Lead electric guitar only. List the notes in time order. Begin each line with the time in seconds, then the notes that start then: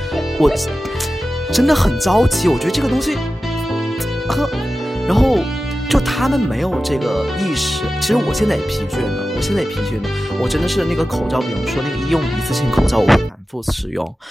Already playing: B4
0.13 A4
0.68 G4
0.95 A4
1.22 B4
1.78 B4
2.33 A4
2.89 G4
3.16 E4
3.43 E4
3.98 B4
4.54 A4
5.37 D4
7.02 A4
7.29 F#4
7.84 F#4
8.39 A4
8.94 B4
9.37 A4
9.77 B4
10.04 G4
10.59 G4
11.41 A4
11.68 F#4
12.23 F#4
12.78 A4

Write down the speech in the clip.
我真的很着急，我觉得这个东西，呵，然后。就他们没有这个意识，其实我现在也疲倦了，我现在也疲倦了。我真的是那个口罩，比方说那个医用一次性口罩，我会反复使用。